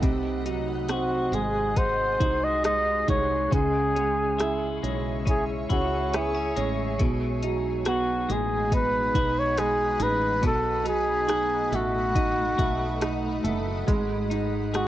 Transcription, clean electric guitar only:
Already playing: A3 D#4 F#4
0.02 C3
0.46 D#4
0.89 F#4
1.33 G#3
1.76 D#4
2.20 F#4
2.64 D#4
3.08 G#3
3.51 C#3
3.96 C#4
4.38 E4
4.83 G#3
5.26 C#4
5.69 E4
6.13 B3
6.35 C#4
6.56 G#3
6.99 B2
7.43 D#4
7.86 F#4
8.29 G#3
8.72 D#4
9.15 F#4
9.58 D#4
10.00 G#3
10.43 B2
10.85 D#4
11.28 F#4
11.72 A3
12.15 D#4
12.58 F#4
13.01 D#4
13.44 A3
13.87 G#2
14.30 D#4
14.73 G#4

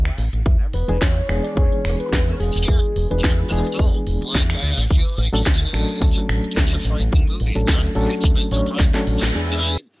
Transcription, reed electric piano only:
0.88 E3 G#3 B3 D4 G#4
1.29 E3 G#3 B3 D4 G#4
1.56 E3 G#3 B3 D4 G#4
3.11 E3 G#3 B3 D4 G#4
3.50 E3 G#3 B3 D4 G#4
5.33 F#3 A3 C#4 D4 A4
5.73 F#3 A3 C#4 D4 A4
6.01 F#3 A3 C#4 D4 A4
7.55 F#3 A3 C#4 D4 A4
7.95 F#3 A3 C#4 D4 A4
8.51 F#3 A3 C#4 D4 C#5
8.94 F#3 A3 C#4 D4 A4
9.33 E3 G#3 B3 D4 G#4

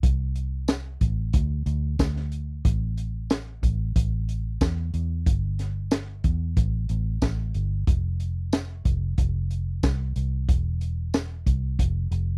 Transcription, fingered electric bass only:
0.03 C2
1.01 A1
1.34 D2
1.66 D2
1.99 D2
2.65 A1
3.63 A1
3.96 A1
4.61 E2
4.94 E2
5.27 G1
6.24 E2
6.57 A1
6.90 A1
7.22 A1
7.55 G1
7.88 F1
8.85 F1
9.18 F1
9.83 C2
10.16 C2
10.49 E1
11.46 C2
11.79 F1
12.11 F1

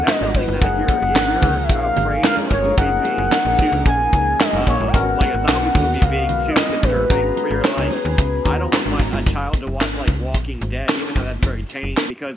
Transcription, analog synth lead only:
0.08 D#5
0.35 B4
0.62 F#5
1.63 E5
1.70 F5
2.24 F5
2.51 C#5
2.78 F#5
3.86 G#5
4.41 D#5
4.68 C#5
4.88 G#5
4.95 F#5
6.03 F5
6.50 D5
6.57 D#5
6.84 B4
7.65 C#5
7.92 B4

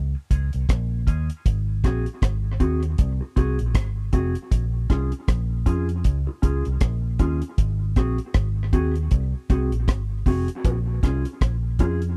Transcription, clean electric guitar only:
0.15 muted clean electric guitar stroke
0.31 C#4 F4 G#4
1.07 C#4 F4 G#4
1.84 C4 F#4 G#4
2.60 C4 F#4 G#4
3.21 muted clean electric guitar stroke
3.36 C4 F#4 G#4
4.13 C4 F#4 G#4
4.90 C#4 F4 G#4
5.66 C#4 F4 G#4
6.27 muted clean electric guitar stroke
6.42 C#4 F4 G#4
7.20 C#4 F4 G#4
7.96 C4 F#4 G#4
8.73 C4 F#4 G#4
9.50 C4 F#4 G#4
10.26 C4 F#4 G#4
11.03 C#4 F4 G#4
11.80 C#4 F4 G#4

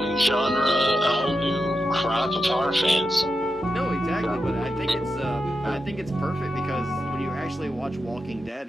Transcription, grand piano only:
Already playing: G#1 G#3 B3 F4
0.07 F4
0.27 G#4
0.47 B3
0.68 F4
0.87 G#4
1.07 F4
1.27 A1
1.47 F#3
1.66 F#4
1.85 C#4
2.05 F#4
2.24 F#3
2.43 F#4
2.62 C#4
2.83 F#3
3.02 F#4
3.23 C#4
3.43 F#4
3.62 A#1
3.83 F#3
4.02 E4
4.23 C#4
4.43 B1
4.63 F#3
4.83 D4
5.03 B3
5.23 C#2
5.45 F3
5.65 C#4
5.87 G#3
6.07 F#1 F#2
6.31 F#3
6.53 C#4
6.75 A3
6.97 C#4
7.19 F#3
7.41 C#4
7.63 A3
7.85 F#3
8.06 C#4
8.28 A3

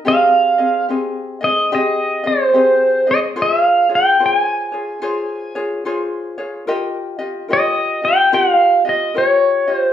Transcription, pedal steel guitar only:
0.08 F5
1.44 D#5
1.75 D#5
2.27 C5
3.11 D#5
3.42 E5
3.61 F5
3.95 G5
4.26 G5
4.37 G#5
7.53 D#5
8.05 G5
8.34 F#5
8.52 F5
8.89 D#5
9.18 C#5
9.75 C5

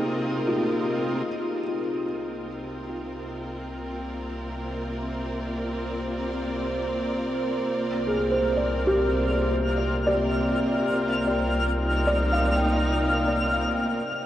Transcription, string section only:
Already playing: C3 A#3 C4 F4 A#4 D#5
3.82 D5
11.78 D#4

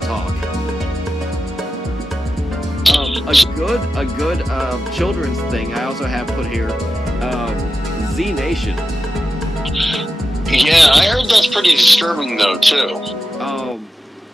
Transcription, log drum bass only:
0.02 D#2
0.29 D#2
0.54 C#2
0.80 D#2
1.06 D#2
2.11 C#2
2.37 D2
2.63 D#2
2.78 D2
2.89 C#2
3.30 C#2
3.56 B1
3.82 D#2
4.20 C#2
4.46 C#2
4.72 B1
4.98 C#2
5.24 C#2
6.28 B1
6.55 C#2
6.81 D#2
6.95 C#2
7.07 F#1
7.47 F#1
7.73 F#1
7.99 A#1
8.37 G#1
8.63 G#1
8.89 F#1
9.15 F#1
9.41 F#1
10.34 F#1
10.45 G#1
10.72 A#1
10.86 G#1
11.12 F#1

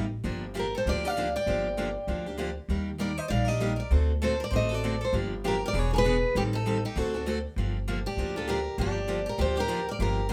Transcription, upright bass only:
Already playing: A1
0.24 G1
0.86 D2
1.46 G1
2.07 D2
2.69 D#2
3.30 A#1
3.90 D2
4.51 A1
5.13 G1
5.73 E1
6.35 A1
6.96 D2
7.56 G1
8.17 D2
8.78 G1
9.38 D2
9.99 G1

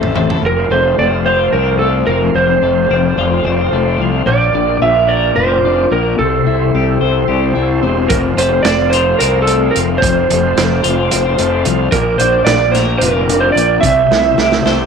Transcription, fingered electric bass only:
Already playing: A1
0.42 F1
0.70 F1
0.98 F1
1.53 C2
2.07 F1
2.34 F1
2.62 F1
2.90 F1
3.17 F1
3.44 F1
3.72 F1
3.98 C2
4.26 A#1
4.54 A#1
4.81 A#1
5.36 F1
5.91 A#1
6.19 C2
6.46 C2
6.74 C2
7.01 C2
7.28 C2
7.56 C2
7.83 E1
8.11 F1
8.37 F1
8.65 F1
9.21 C2
9.77 F1
10.02 F1
10.30 F1
10.58 F1
10.85 F1
11.13 F1
11.39 F1
11.66 C2
11.92 A#1
12.20 A#1
12.46 A#1
13.01 F1
13.56 A#1
13.83 C2
14.10 C2
14.37 C2
14.65 C2

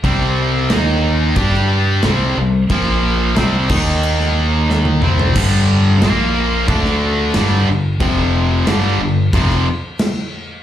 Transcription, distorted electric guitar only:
0.04 C3 G3 C4
0.70 D#3 A#3 D#4
1.36 G3 D4 G4
2.04 C3 G3 C4
2.38 C3 G3
2.70 A#2 F3 A#3
3.36 C3 G3 C4
3.70 D#3 A#3 D#4
5.02 C3 G3 C4
5.35 G2 D3 G3
6.01 A#2 F3 A#3
6.67 D3 A3 D4
7.35 G2 D3 G3
7.68 G2 D3
8.00 F2 C3 F3
8.67 G2 D3 G3
9.01 G2 D3
9.34 F2 C3 F3

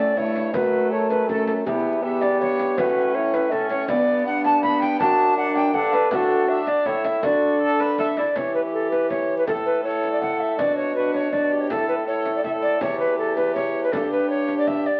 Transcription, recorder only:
0.00 D5
0.17 C#5
0.54 B4
0.91 C#5
1.10 B4
1.29 A4
1.47 A4
1.66 G4
2.03 E5
2.21 D5
2.40 C#5
2.78 B4
3.15 C#5
3.34 B4
3.52 A4
3.70 C#5
3.89 D5
4.26 F#5
4.45 A5
4.63 B5
4.81 G5
5.01 A5
5.37 F#5
5.56 G5
5.74 F#5
5.93 B4
6.11 B4
6.15 A4
6.49 E5
6.68 D5
6.86 C#5
7.05 E5
7.24 D5
7.99 E5
8.18 D5
8.37 C#5
8.55 B4
8.73 A4
8.91 B4
9.10 C#5
9.38 B4
9.47 A4
9.66 B4
9.84 C#5
10.12 D5
10.21 F#5
10.40 E5
10.58 D5
10.76 C#5
10.95 B4
11.14 C#5
11.33 D5
11.61 C#5
11.70 A4
11.88 B4
12.07 C#5
12.36 D5
12.44 E5
12.62 D5
12.81 C#5
13.00 B4
13.18 A4
13.36 B4
13.55 C#5
13.84 B4
13.92 A4
14.12 B4
14.30 C#5
14.59 D5
14.67 E5
14.86 D5

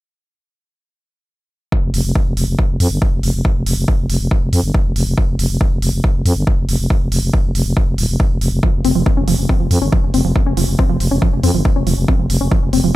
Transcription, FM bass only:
1.83 F1
1.94 F1
2.05 F1
2.26 F1
2.37 F1
2.48 F1
2.69 F1
2.80 F2
2.91 G1
3.13 F1
3.23 F1
3.34 F1
3.56 F1
3.67 F1
3.77 F1
3.99 F1
4.10 F1
4.20 F1
4.42 F1
4.53 F2
4.64 G1
4.85 F1
4.96 F1
5.07 F1
5.28 F1
5.39 F1
5.50 F1
5.72 F1
5.82 F1
5.93 F1
6.15 F1
6.25 F2
6.36 G1
6.58 F1
6.69 F1
6.79 F1
7.01 F1
7.12 F1
7.23 F1
7.44 F1
7.55 F1
7.66 F1
7.87 F1
7.98 D#1
8.09 F1
8.31 F1
8.41 F1
8.52 F1
8.74 F1
8.84 F1
8.95 F1
9.17 F1
9.28 F1
9.39 F1
9.60 F1
9.71 F2
9.82 G1
10.03 F1
10.14 F1
10.25 F1
10.46 F1
10.57 F1
10.68 F1
10.90 F1
11.00 F1
11.11 F1
11.33 F1
11.44 F2
11.54 G1
11.76 F1
11.87 F1
11.98 F1
12.19 F1
12.30 F1
12.41 F1
12.62 F1
12.73 F1
12.84 F1

